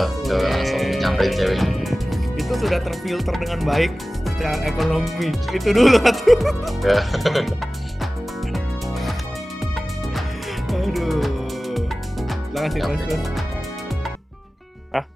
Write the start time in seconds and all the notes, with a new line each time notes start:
Already playing: F#3 B3 C#4 D#4 A#4, impact
0.00 D#4 B4 C#5 D#5 A#5 C#6
0.13 shaker
0.24 B1, open hi-hat, shaker
0.38 C#4 D#4 A#4 C#5 D#5, closed hi-hat, shaker
0.51 kick, clap, closed hi-hat, shaker
0.66 B1, shaker
0.78 muted clean electric guitar stroke, open hi-hat, shaker
0.93 D#5, closed hi-hat, shaker
1.05 F#1, kick, closed hi-hat, shaker
1.19 C#4 D#4 A#4 C#5, high woodblock, shaker
1.32 open hi-hat, shaker
1.46 B1 F#3 B3 C#4 D#4 G#4, muted clean electric guitar stroke, closed hi-hat, shaker
1.58 C#4 D#4 A#4 C#5, kick, clap, closed hi-hat, shaker
1.74 shaker
1.85 B3 F#4 G#4 A#4 B4 F#5 A#5, open hi-hat, shaker
2.00 B1, closed hi-hat, shaker
2.11 G#3 B3 D#4 F#4 B4, kick, closed hi-hat, shaker
2.27 shaker
2.39 B1, open hi-hat, shaker
2.53 B3 F#4 G#4 A#4, closed hi-hat, shaker
2.66 kick, clap, closed hi-hat, shaker
2.80 B1, shaker
2.92 muted clean electric guitar stroke, open hi-hat, shaker
3.08 closed hi-hat, shaker
3.19 F#1, kick, closed hi-hat, shaker
3.34 B3 F#4 G#4 A#4, high woodblock, shaker
3.46 open hi-hat, shaker
3.60 B1 G#3 B3 D#4 F#4 G#4, muted clean electric guitar stroke, closed hi-hat, shaker
3.72 B3 F#4 G#4 C#5, kick, clap, closed hi-hat, shaker
3.88 shaker
3.99 B3 F#4 G#4 A#4, muted fingered electric bass stroke, open hi-hat, shaker
4.14 E1, closed hi-hat, shaker
4.25 F#3 B3 C#4 E4 F#4 G#4 C#5 E5 C#6, kick, closed hi-hat, shaker
4.41 shaker
4.53 E1, open hi-hat, shaker
4.68 E4 F#4 G#4 B4, closed hi-hat, shaker
4.80 D#5, kick, clap, closed hi-hat, shaker
4.95 E1, shaker
5.07 muted clean electric guitar stroke, open hi-hat, shaker
5.22 closed hi-hat, shaker
5.33 B1 C#5, kick, closed hi-hat, shaker
5.48 E4 F#4 G#4 A#4, high woodblock, shaker
5.60 E5, open hi-hat, shaker
5.74 E1 F#3 B3 C#4 E4 F#4, muted clean electric guitar stroke, closed hi-hat, shaker
5.87 E4 F#4 G#4 B4, kick, clap, closed hi-hat, shaker
6.02 shaker
6.14 E4 F#4 A#4 C#5 D#5, open hi-hat, shaker
6.28 F#1, closed hi-hat, shaker
6.39 F#3 A#3 C#4 E4 A#4 C#5, kick, closed hi-hat, shaker
6.55 shaker
6.67 F#1 A#4, open hi-hat, shaker
6.82 E4 F#4 A#4 C#5, closed hi-hat, shaker
6.94 kick, clap, closed hi-hat, shaker
7.09 F#1, shaker
7.20 muted clean electric guitar stroke, open hi-hat, shaker
7.35 closed hi-hat, shaker
7.47 C#2, kick, closed hi-hat, shaker
7.62 E4 F#4 A#4 C#5, high woodblock, shaker
7.74 open hi-hat, shaker
7.89 F#1, muted clean electric guitar stroke, closed hi-hat, shaker
8.01 E4 F#4 A#4 C#5, kick, clap, closed hi-hat, shaker
8.15 F#3 A#3 C#4 E4 A#4, shaker
8.28 E4 F#4 A#4 C#5, muted fingered electric bass stroke, open hi-hat, shaker
8.43 B1, closed hi-hat, shaker
8.54 F#3 B3 C#4 D#4 A#4 B4 C#5 D#5 A#5 C#6, kick, closed hi-hat, shaker
8.70 shaker
8.82 B1, open hi-hat, shaker
8.96 D#4 A#4 B4 D#5, closed hi-hat, shaker
9.08 kick, clap, closed hi-hat, shaker
9.23 B1, shaker
9.35 muted clean electric guitar stroke, open hi-hat, shaker
9.50 D#5, closed hi-hat, shaker
9.62 F#1, kick, closed hi-hat, shaker
9.76 D#4 A#4 B4 C#5, high woodblock, shaker
9.89 open hi-hat, shaker
10.03 B1 F#3 B3 C#4 D#4 G#4, muted clean electric guitar stroke, closed hi-hat, shaker
10.15 D#4 A#4 B4 D#5, kick, clap, closed hi-hat, shaker
10.31 shaker
10.42 F#4 G#4 A#4 B4 F#5, open hi-hat, shaker
10.57 B1, closed hi-hat, shaker
10.69 G#3 B3 D#4 F#4 A#5, kick, closed hi-hat, shaker
10.84 shaker
10.96 B1, open hi-hat, shaker
11.09 F#4 G#4 A#4 C#5, closed hi-hat, shaker
11.23 kick, clap, closed hi-hat, shaker
11.37 B1, shaker
11.49 muted clean electric guitar stroke, open hi-hat, shaker
11.64 closed hi-hat, shaker
11.76 F#1, kick, closed hi-hat, shaker
11.90 F#4 G#4 A#4 B4, high woodblock, shaker
12.03 open hi-hat, shaker
12.17 B1 G#3 B3 D#4 F#4 G#4, muted clean electric guitar stroke, closed hi-hat, shaker
12.29 F#4 G#4 A#4 C#5, kick, clap, closed hi-hat, shaker
12.44 shaker
12.56 F#4 G#4 A#4 C#5, muted fingered electric bass stroke, open hi-hat, shaker
12.71 E1, closed hi-hat, shaker
12.83 F#3 B3 C#4 E4 F#4 G#4 C#5 E5 C#6, kick, closed hi-hat, shaker
12.98 shaker
13.10 E1, open hi-hat, shaker
13.24 E4 F#4 G#4 C#5, closed hi-hat, shaker
13.37 D#5, kick, clap, closed hi-hat, shaker
13.51 E1, shaker
13.63 muted clean electric guitar stroke, open hi-hat, shaker
13.79 closed hi-hat, shaker
13.90 B1 C#5, kick, closed hi-hat, shaker
14.05 E4 F#4 G#4 C#5, high woodblock, shaker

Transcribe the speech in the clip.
ke langsung nyamperin cewek ini. Itu sudah terfilter dengan baik secara ekonomi. Itu dulu tuh. Ya. Aduh. Silakan sih Ya, terus oke. terus. Ah